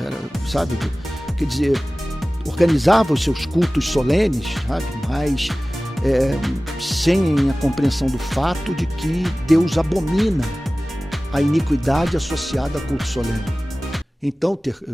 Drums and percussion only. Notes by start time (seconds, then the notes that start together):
0.11 mid tom
0.23 mid tom
0.35 kick, closed hi-hat, crash
0.46 closed hi-hat
0.58 open hi-hat
0.70 closed hi-hat
0.81 kick, clap, closed hi-hat
0.93 closed hi-hat
1.05 open hi-hat
1.17 closed hi-hat
1.28 kick, closed hi-hat
1.40 closed hi-hat
1.52 open hi-hat
1.63 closed hi-hat
1.75 kick, clap, closed hi-hat
1.87 closed hi-hat
1.99 open hi-hat
2.10 closed hi-hat
2.22 kick, closed hi-hat
2.34 closed hi-hat
2.45 open hi-hat
2.57 closed hi-hat
2.69 kick, clap, closed hi-hat
2.81 closed hi-hat
2.92 clap, open hi-hat
3.04 closed hi-hat
3.16 kick, closed hi-hat
3.27 closed hi-hat
3.39 open hi-hat
3.51 closed hi-hat
3.63 kick, clap, closed hi-hat
3.74 closed hi-hat
3.86 open hi-hat
3.98 closed hi-hat
4.10 kick, closed hi-hat
4.21 closed hi-hat
4.33 open hi-hat
4.45 closed hi-hat
4.56 kick, clap, closed hi-hat
4.68 closed hi-hat
4.80 open hi-hat
4.92 closed hi-hat
5.03 kick, closed hi-hat
5.15 closed hi-hat
5.27 open hi-hat
5.38 closed hi-hat
5.50 kick, clap, closed hi-hat
5.62 closed hi-hat
5.73 open hi-hat
5.85 closed hi-hat
5.97 kick, closed hi-hat
6.09 closed hi-hat
6.20 open hi-hat
6.32 closed hi-hat
6.44 kick, clap, closed hi-hat
6.56 closed hi-hat
6.67 clap, open hi-hat
6.79 closed hi-hat
6.91 kick, closed hi-hat
7.03 closed hi-hat
7.14 open hi-hat
7.26 closed hi-hat
7.38 kick, clap, closed hi-hat
7.49 closed hi-hat
7.61 open hi-hat
7.73 closed hi-hat
7.85 kick, closed hi-hat
7.96 closed hi-hat
8.08 open hi-hat
8.20 closed hi-hat
8.31 kick, clap, closed hi-hat
8.43 closed hi-hat
8.55 open hi-hat
8.67 closed hi-hat
8.78 kick, closed hi-hat
8.90 closed hi-hat
9.02 open hi-hat
9.14 closed hi-hat
9.25 kick, clap, closed hi-hat
9.37 closed hi-hat
9.49 open hi-hat
9.60 closed hi-hat
9.72 kick, closed hi-hat
9.84 closed hi-hat
9.96 open hi-hat
10.07 closed hi-hat
10.19 kick, clap, closed hi-hat
10.31 closed hi-hat
10.42 clap, open hi-hat
10.54 closed hi-hat
10.66 kick, closed hi-hat
10.78 closed hi-hat
10.89 open hi-hat
11.01 closed hi-hat
11.13 kick, clap, closed hi-hat
11.24 closed hi-hat
11.36 open hi-hat
11.48 closed hi-hat
11.60 kick, closed hi-hat
11.71 closed hi-hat
11.83 open hi-hat
11.95 closed hi-hat
12.06 kick, clap, closed hi-hat
12.18 closed hi-hat
12.30 open hi-hat
12.42 closed hi-hat
12.53 kick, closed hi-hat
12.65 closed hi-hat
12.77 open hi-hat
12.89 closed hi-hat
13.00 kick, clap, closed hi-hat
13.12 closed hi-hat
13.24 open hi-hat
13.35 closed hi-hat
13.47 kick, closed hi-hat
13.59 closed hi-hat
13.70 open hi-hat
13.82 closed hi-hat
13.94 kick, clap, closed hi-hat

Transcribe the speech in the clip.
sabe, quer dizer, organizava os seus cultos solenes, sabe, mas é, sem a compreensão do fato de que Deus abomina a iniquidade associada a culto solene. Então, ter